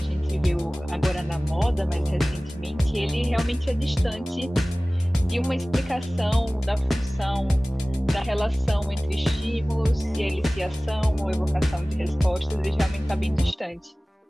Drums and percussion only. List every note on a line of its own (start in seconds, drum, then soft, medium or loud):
0.29 closed hi-hat medium
0.44 kick loud
0.44 closed hi-hat medium
0.59 closed hi-hat medium
0.74 closed hi-hat medium
0.88 closed hi-hat soft
1.03 kick loud
1.03 snare loud
1.03 closed hi-hat medium
1.18 closed hi-hat medium
1.32 closed hi-hat medium
1.47 closed hi-hat medium
1.62 kick loud
1.62 closed hi-hat medium
1.77 closed hi-hat medium
1.92 closed hi-hat medium
2.06 closed hi-hat medium
2.21 kick loud
2.21 snare loud
2.21 closed hi-hat loud
2.35 closed hi-hat medium
2.50 closed hi-hat medium
2.65 closed hi-hat medium
2.79 kick loud
2.79 closed hi-hat medium
2.95 closed hi-hat soft
3.09 closed hi-hat medium
3.24 closed hi-hat medium
3.38 kick loud
3.38 snare loud
3.38 closed hi-hat medium
3.54 closed hi-hat medium
3.67 closed hi-hat medium
3.82 closed hi-hat medium
3.97 kick loud
3.97 closed hi-hat loud
4.12 closed hi-hat medium
4.26 closed hi-hat medium
4.42 closed hi-hat medium
4.56 kick loud
4.56 snare loud
4.56 closed hi-hat loud
4.71 closed hi-hat medium
5.00 closed hi-hat soft
5.15 kick loud
5.15 closed hi-hat loud
5.29 closed hi-hat medium
5.44 closed hi-hat medium
5.60 closed hi-hat medium
5.74 kick loud
5.74 snare loud
5.74 closed hi-hat loud
5.89 closed hi-hat medium
6.03 closed hi-hat medium
6.18 closed hi-hat medium
6.32 kick loud
6.32 closed hi-hat loud
6.47 closed hi-hat medium
6.63 closed hi-hat medium
6.77 closed hi-hat medium
6.91 kick loud
6.91 snare loud
6.91 closed hi-hat loud
7.07 closed hi-hat medium
7.21 closed hi-hat medium
7.36 closed hi-hat medium
7.50 kick loud
7.50 closed hi-hat loud
7.64 closed hi-hat medium
7.80 closed hi-hat medium
7.94 closed hi-hat medium
8.09 kick loud
8.09 snare loud
8.09 closed hi-hat loud
8.24 closed hi-hat medium
8.38 closed hi-hat medium
8.54 closed hi-hat soft
8.68 kick loud
8.68 closed hi-hat medium
8.82 closed hi-hat medium
8.97 closed hi-hat medium
9.12 closed hi-hat medium
9.26 kick loud
9.26 snare loud
9.26 closed hi-hat medium
9.42 closed hi-hat medium
9.70 closed hi-hat medium
9.85 kick loud
9.85 closed hi-hat loud
10.00 closed hi-hat medium
10.15 closed hi-hat medium
10.30 closed hi-hat medium
10.44 kick loud
10.44 snare loud
10.44 closed hi-hat loud
10.60 closed hi-hat medium
10.74 closed hi-hat medium
10.88 closed hi-hat medium
11.03 kick loud
11.03 closed hi-hat loud
11.18 closed hi-hat medium
11.33 closed hi-hat medium
11.47 closed hi-hat medium
11.62 kick loud
11.62 snare loud
11.62 closed hi-hat loud
11.77 closed hi-hat soft
11.91 closed hi-hat soft
12.06 closed hi-hat medium
12.21 kick loud
12.21 closed hi-hat medium
12.36 closed hi-hat medium
12.50 closed hi-hat medium
12.64 closed hi-hat medium
12.80 kick loud
12.80 snare loud
12.80 closed hi-hat medium
12.94 closed hi-hat medium
13.09 closed hi-hat medium
13.23 closed hi-hat medium
13.38 kick loud
13.38 closed hi-hat loud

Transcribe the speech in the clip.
gente viu agora na moda mais recentemente, ele realmente é distante de uma explicação da função da relação entre estímulos e a eliciação ou evocação de respostas, ele realmente está bem distante.